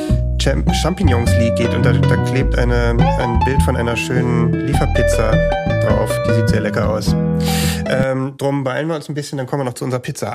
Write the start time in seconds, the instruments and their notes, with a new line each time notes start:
0.09 upright bass B1, steel-string acoustic guitar B2
0.67 steel-string acoustic guitar F#3, resonator guitar played with a steel bar G5
1.03 upright bass F#2, resonator guitar played with a steel bar G5
1.25 steel-string acoustic guitar F#2, upright bass F#2, resonator guitar played with a steel bar D5
1.61 steel-string acoustic guitar D#4, resonator guitar played with a steel bar B4
1.82 steel-string acoustic guitar C#3
2.03 resonator guitar played with a steel bar B4
2.17 steel-string acoustic guitar B2
2.40 upright bass A1, steel-string acoustic guitar A2
2.99 steel-string acoustic guitar E3, resonator guitar played with a steel bar C#5 A5
3.20 resonator guitar played with a steel bar G5 B5
3.34 upright bass E2
3.41 resonator guitar played with a steel bar A5
3.56 upright bass E2, steel-string acoustic guitar E3
3.93 steel-string acoustic guitar E4
4.16 steel-string acoustic guitar E3 A4
4.53 steel-string acoustic guitar E4
4.73 upright bass E1, steel-string acoustic guitar E2, resonator guitar played with a steel bar G5
4.95 resonator guitar played with a steel bar D5
5.13 resonator guitar played with a steel bar B4
5.32 steel-string acoustic guitar E3, resonator guitar played with a steel bar D5
5.52 resonator guitar played with a steel bar G5
5.66 upright bass A1, resonator guitar played with a steel bar D5
5.89 upright bass B1, steel-string acoustic guitar B2, resonator guitar played with a steel bar B4
6.10 resonator guitar played with a steel bar D5
6.25 upright bass A2, resonator guitar played with a steel bar B4
6.48 upright bass G#2, steel-string acoustic guitar F#3
6.83 upright bass F#2
7.06 steel-string acoustic guitar E2 E3 G#3 B3 G#4, upright bass E2
7.48 resonator guitar played with a steel bar G5
7.63 steel-string acoustic guitar E3
7.86 resonator guitar played with a steel bar E5
7.99 upright bass B1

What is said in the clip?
Champignons League geht. Und da, da klebt eine, ein Bild von einer schönen Lieferpizza drauf. Die sieht sehr lecker aus. Ähm, drum beeilen wir uns ein bisschen, dann kommen wir noch zu unserer Pizza.